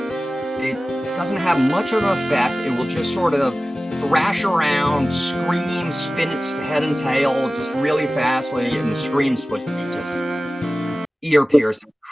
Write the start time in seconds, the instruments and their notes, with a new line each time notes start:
Already playing: tenor saxophone A#3
0.09 twelve-string acoustic guitar C3 D#3 C4 D#4 G4, tenor saxophone C4
0.41 twelve-string acoustic guitar D#3 C4 D#4 G4
0.56 twelve-string acoustic guitar C4 D#4 G4
0.74 tenor saxophone C4
0.89 twelve-string acoustic guitar C4 D#4 G4
1.03 twelve-string acoustic guitar C3 D#3 C4 D#4 G4, tenor saxophone C4
1.36 twelve-string acoustic guitar D#3 C4 D#4 G4, tenor saxophone F4
1.52 twelve-string acoustic guitar C4 D#4 G4
1.69 tenor saxophone F4
1.85 twelve-string acoustic guitar C4 D#4 G4
2.01 twelve-string acoustic guitar F2 C3 F3 A3 C4 F4
2.32 twelve-string acoustic guitar F3 A3 C4 F4
2.48 twelve-string acoustic guitar F3 A3 C4 F4
2.80 twelve-string acoustic guitar F3 A3 C4 F4
2.95 twelve-string acoustic guitar F2 C3 F3 A3 C4 F4
3.27 twelve-string acoustic guitar F3 A3 C4 F4
3.43 twelve-string acoustic guitar F3 A3 C4 F4
3.75 twelve-string acoustic guitar F3 A3 C4 F4
3.90 twelve-string acoustic guitar F2 C3 F3 A3 C4 F4
4.21 twelve-string acoustic guitar F3 A3 C4 F4
4.38 twelve-string acoustic guitar F3 A3 C4 F4
4.69 twelve-string acoustic guitar F3 A3 C4 F4
4.85 twelve-string acoustic guitar F2 C3 F3 A3 C4 F4, tenor saxophone F3
5.18 twelve-string acoustic guitar F3 A3 C4 F4
5.34 twelve-string acoustic guitar F3 A3 C4 F4
5.66 twelve-string acoustic guitar F3 A3 C4 F4
5.81 twelve-string acoustic guitar C3 D#3 C4 D#4 G4, tenor saxophone G3
6.13 twelve-string acoustic guitar D#3 C4 D#4 G4
6.30 twelve-string acoustic guitar C4 D#4 G4
6.63 twelve-string acoustic guitar C4 D#4 G4
6.78 twelve-string acoustic guitar C3 D#3 C4 D#4 G4, tenor saxophone A#3
7.12 twelve-string acoustic guitar D#3 C4 D#4 G4
7.26 twelve-string acoustic guitar C4 D#4 G4
7.59 twelve-string acoustic guitar C4 D#4 G4
7.74 twelve-string acoustic guitar C3 D#3 C4 D#4 G4, tenor saxophone C4
8.08 twelve-string acoustic guitar D#3 C4 D#4 G4
8.23 twelve-string acoustic guitar C4 D#4 G4
8.39 tenor saxophone C4
8.55 twelve-string acoustic guitar C4 D#4 G4
8.71 twelve-string acoustic guitar C3 D#3 C4 D#4 G4, tenor saxophone D#3
9.02 twelve-string acoustic guitar D#3 C4 D#4 G4
9.18 twelve-string acoustic guitar C4 D#4 G4
9.49 twelve-string acoustic guitar C4 D#4 G4
9.66 twelve-string acoustic guitar A#2 F3 C4 D4 F4, tenor saxophone F3
9.98 twelve-string acoustic guitar F3 C4 D4 F4
10.13 twelve-string acoustic guitar C4 D4 F4
10.45 twelve-string acoustic guitar C4 D4 F4
10.61 twelve-string acoustic guitar A#2 F3 C4 D4 F4, tenor saxophone A3
10.93 twelve-string acoustic guitar F3 C4 D4 F4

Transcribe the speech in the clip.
it doesn't have much of an effect. It will just sort of thrash around, scream, spin its head and tail just really fastly, and the scream's supposed to be just ear piercing,